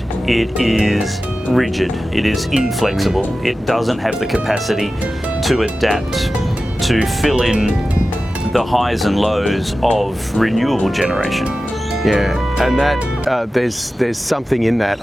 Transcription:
Already playing: upright bass B1, nylon-string guitar B3 E4
0.11 nylon-string guitar B2 F#3 B3 D#4 F#4, high bongo, maracas
0.33 nylon-string guitar B3 D#4 F#4
0.55 nylon-string guitar B2 F#3 B3 D#4 F#4, cuban tres D#5, high bongo, maracas
0.78 upright bass F#2, cuban tres F#5, high bongo, maracas
1.00 cuban tres F5, muted nylon-string guitar stroke, high bongo, maracas
1.23 nylon-string guitar B3 D#4 F#4, cuban tres D#5, high bongo, maracas
1.45 upright bass E2, nylon-string guitar B2 F#3 B3 D#4 F#4, high bongo, low bongo, maracas
1.67 nylon-string guitar B3 D#4 F#4, high bongo, maracas
1.89 nylon-string guitar B2 E3 G#3 B3 E4, high bongo, maracas
2.12 nylon-string guitar G#3 B3 E4
2.34 nylon-string guitar B2 E3 G#3 B3 E4, cuban tres E5, high bongo, maracas
2.56 upright bass B1, cuban tres F5, high bongo, maracas
2.79 cuban tres E5, muted nylon-string guitar stroke, high bongo, maracas
3.01 upright bass B1, nylon-string guitar G#3 B3 E4, cuban tres B4, high bongo, maracas
3.23 upright bass A1, nylon-string guitar B2 E3 G#3 B3 E4, high bongo, low bongo, maracas
3.46 nylon-string guitar G#3 B3 E4, high bongo, maracas
3.68 nylon-string guitar E3 A3 C4 E4, high bongo, maracas
3.89 nylon-string guitar A3 C4 E4, maracas
4.12 nylon-string guitar E3 A3 C4 E4, cuban tres F5, high bongo, maracas
4.34 upright bass A2, cuban tres D#5, high bongo, maracas
4.57 cuban tres E5, muted nylon-string guitar stroke, high bongo, maracas
4.78 nylon-string guitar A3 C4 E4, cuban tres A4, high bongo
5.01 upright bass D2, nylon-string guitar E3 A3 C4 E4, cuban tres C5, high bongo, low bongo, maracas
5.23 nylon-string guitar A3 C4 E4, cuban tres E5, high bongo, maracas
5.45 nylon-string guitar D3 A3 C4 F4, cuban tres F5, high bongo, maracas
5.68 nylon-string guitar A3 C4 F4, cuban tres E5, maracas
5.90 nylon-string guitar D3 A3 C4 F4, cuban tres D5, high bongo, maracas
6.12 upright bass A1, cuban tres C5, high bongo, maracas
6.34 cuban tres B4, muted nylon-string guitar stroke, high bongo, maracas
6.56 upright bass G1, nylon-string guitar A3 C4 F4, cuban tres A4, high bongo
6.79 upright bass F1, nylon-string guitar D3 A3 C4 F4, cuban tres F4, high bongo, low bongo, maracas
7.01 nylon-string guitar A3 C4 F4, cuban tres G4, high bongo, maracas
7.23 nylon-string guitar D3 A3 C4 F4, cuban tres A4, high bongo, maracas
7.39 cuban tres B4
7.46 nylon-string guitar A3 C4 F4, maracas
7.53 cuban tres A4
7.67 nylon-string guitar D3 A3 C4 F4, cuban tres G4, high bongo, maracas
7.89 upright bass F2, cuban tres F4, high bongo, maracas
8.12 cuban tres E4, muted nylon-string guitar stroke, high bongo, maracas
8.34 nylon-string guitar A3 C4 F4, cuban tres A4, high bongo, maracas
8.57 upright bass E2, nylon-string guitar D3 A3 C4 F4, high bongo, low bongo, maracas
8.79 nylon-string guitar A3 C4 F4, high bongo, maracas
9.01 nylon-string guitar B2 E3 G#3 B3 E4, high bongo, maracas
9.23 nylon-string guitar G#3 B3 E4, maracas
9.46 nylon-string guitar B2 E3 G#3 B3 E4, high bongo, maracas
9.68 upright bass B1, high bongo, maracas
9.90 muted nylon-string guitar stroke, high bongo, maracas
10.12 upright bass B1, nylon-string guitar G#3 B3 E4, high bongo
10.34 upright bass A1, nylon-string guitar B2 E3 G#3 B3 E4, high bongo, low bongo, maracas
10.56 nylon-string guitar G#3 B3 E4, trumpet E4, high bongo, maracas
10.79 nylon-string guitar E3 G3 C4 E4, trumpet F4, cowbell, maracas
11.01 nylon-string guitar G3 C4 E4, trumpet G4, cuban tres C5, maracas
11.23 nylon-string guitar E3 G3 C4 E4, cowbell, maracas
11.46 upright bass D2, cuban tres A4, cowbell, maracas
11.67 trumpet A4, muted nylon-string guitar stroke, cowbell, maracas
11.90 nylon-string guitar A3 D4 E4, cuban tres F4
12.12 upright bass B1, nylon-string guitar D3 F3 A3 D4 E4, cuban tres D5, cowbell, maracas
12.34 nylon-string guitar A3 D4 E4, trumpet B4, maracas
12.56 nylon-string guitar B2 D3 A3 B3 F4, cuban tres D4, cowbell, maracas
12.79 nylon-string guitar A3 B3 F4, maracas
13.01 nylon-string guitar B2 D3 A3 B3 F4, cuban tres A4, trumpet A4, cowbell, maracas
13.18 trumpet F4

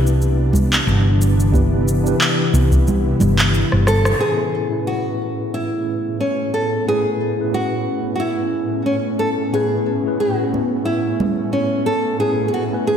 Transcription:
Already playing: fretless electric bass C2, ambient pad C3 E3 B3 D4, tine electric piano D4 E4 G4 B4
0.07 shaker
0.22 shaker
0.53 kick, high conga, low conga, shaker
0.73 clap, shaker
0.87 fretless electric bass G1, shaker
1.22 shaker
1.40 shaker
1.52 tine electric piano D4 E4 G4 B4, ambient pad E4, kick, high conga, shaker
1.88 shaker
2.03 tine electric piano D4 E4 G4, shaker
2.08 tine electric piano B4
2.21 clap, shaker
2.54 fretless electric bass C2, kick, high conga, shaker
2.72 kick, shaker
2.87 low conga, shaker
3.20 fretless electric bass G1, high conga, low conga, shaker
3.39 clap, shaker
3.54 shaker
3.72 fretless electric bass G1, cross-stick
3.87 nylon-string guitar A4, cross-stick, shaker
4.05 cross-stick, shaker
4.18 tine electric piano A2 C#4 E4 B4, ambient pad A2 A3 B3 C#4, nylon-string guitar G#4
4.69 tine electric piano A2 C#4 E4 G#4
4.73 tine electric piano B4
4.87 nylon-string guitar F#4
5.54 nylon-string guitar E4
6.20 nylon-string guitar C#4
6.54 nylon-string guitar A4
6.86 tine electric piano A2 C#4 E4 G#4 B4, nylon-string guitar G#4
7.36 tine electric piano A2 C#4 E4 G#4
7.41 tine electric piano B4
7.54 nylon-string guitar F#4
8.15 nylon-string guitar F#4
8.20 nylon-string guitar E4
8.86 nylon-string guitar C#4
9.19 nylon-string guitar A4
9.53 tine electric piano A2 C#4 E4 G#4 B4, nylon-string guitar G#4
10.03 tine electric piano A2 C#4 E4 G#4
10.08 tine electric piano B4
10.20 nylon-string guitar F#4
10.54 high conga
10.85 nylon-string guitar E4
11.20 high conga, low conga
11.53 nylon-string guitar C#4
11.86 nylon-string guitar A4
12.19 tine electric piano A2 C#4 E4 G#4 B4, nylon-string guitar G#4
12.48 nylon-string guitar G#4
12.54 nylon-string guitar F#4
12.69 tine electric piano A2 C#4 E4 G#5
12.74 tine electric piano B4
12.87 nylon-string guitar G#4

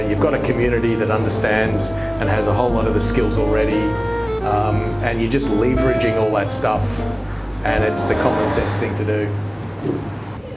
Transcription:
Already playing: upright bass G1, tenor saxophone E4
0.18 grand piano A3 D4 G4 C5 E5, tenor saxophone D4
0.31 tenor saxophone C4
0.64 upright bass A#1, tenor saxophone A#3
1.21 grand piano G3 C4 F4 A4 D5
1.34 tenor saxophone A3
1.54 upright bass A1
1.66 upright bass G1, grand piano G3 C4 F4 A#4 D5, tenor saxophone E4
2.23 tenor saxophone D4
2.34 grand piano G3 C4 F4 A#4 D5, tenor saxophone C4
2.68 upright bass G1, grand piano F3 A#3 E4 A4 C5, tenor saxophone A#3
3.37 tenor saxophone D4
3.69 upright bass A#1, grand piano F3 A#3 E4 A#4 C5, tenor saxophone A#4
4.27 tenor saxophone A4
4.40 tenor saxophone G4
4.61 tenor saxophone F4
4.72 upright bass G1
5.42 tenor saxophone A3
5.73 upright bass A#1, tenor saxophone E4
5.95 grand piano G3 C4 F4 A#4 D5
6.32 tenor saxophone D4
6.46 tenor saxophone C4
6.75 upright bass G1
6.80 tenor saxophone A#3
6.98 grand piano A#3 E4 A4 D5 F5
7.67 tenor saxophone D4
7.78 upright bass G2, grand piano G#3 C#4 F#4 B4 D#5, tenor saxophone F4
7.99 grand piano G3 C4 F4 A#4 D5
8.12 upright bass D#2, tenor saxophone D#4
8.46 upright bass D2, tenor saxophone D4
8.57 upright bass C2

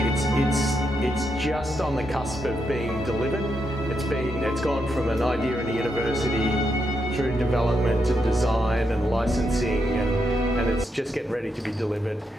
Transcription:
Already playing: double bass section C#2, sub bass C#2, cello section C#3, viola section G#3 A3, grand piano C#5 C#6, violin section F#5, ambient pad F#5 A5
0.00 grand piano A5
0.32 grand piano C5 C6
1.59 double bass section C#2, sub bass C#2, cello section C#3, viola section G#3 E4, ambient pad E4 E5, violin section E5
2.89 grand piano C#5 C#6
4.46 grand piano C6
5.38 double bass section C#2, cello section C#3, viola section A3 G#4, ambient pad F#4 F#5, violin section F#5
7.28 sub bass B1, double bass section B1, cello section B2, viola section B3 A4, ambient pad D#5 F#5, violin section D#5
8.60 cello section F#3
9.26 sub bass E1, double bass section E2, cello section B3, viola section G4 B4, ambient pad G4 B4 E5, violin section E5, taiko, impact
10.55 grand piano E5 E6

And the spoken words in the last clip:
It's, it's, it's just on the cusp of being delivered. It's, been, it's gone from an idea in a university through development and design and licensing, and, and it's just getting ready to be delivered.